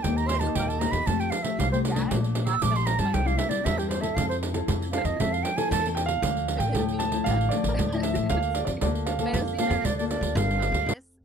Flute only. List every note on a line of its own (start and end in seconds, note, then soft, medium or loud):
0.03 0.18 G5 medium
0.17 0.28 A#5 medium
0.27 0.41 C6 loud
0.40 0.57 A5 medium
0.55 0.70 G5 medium
0.69 0.81 A5 medium
0.79 0.93 A#5 medium
0.91 1.08 B5 loud
1.07 1.21 A5 medium
1.20 1.32 G5 medium
1.30 1.44 F5 medium
1.43 1.60 E5 medium
1.59 1.71 F5 medium
1.72 1.80 C5 medium
2.47 2.64 E6 medium
2.62 2.78 D6 medium
2.76 2.88 C6 medium
2.86 3.01 A#5 medium
2.99 3.15 A5 medium
3.14 3.28 G5 medium
3.27 3.39 F5 medium
3.38 3.51 E5 medium
3.49 3.66 D5 medium
3.65 3.80 E5 loud
3.78 3.90 G4 medium
3.89 4.02 C5 medium
4.01 4.16 E5 medium
4.15 4.28 F5 medium
4.29 4.37 C5 medium
4.92 5.07 F5 medium
5.05 5.21 D#5 medium
5.20 5.34 E5 medium
5.33 5.45 F5 medium
5.43 5.58 G5 medium
5.57 5.71 G#5 medium
5.72 5.87 A5 loud
9.58 9.87 F5 loud
9.85 9.96 D5 medium
9.97 10.08 D5 medium
10.09 10.37 D5 medium
10.36 10.94 F5 loud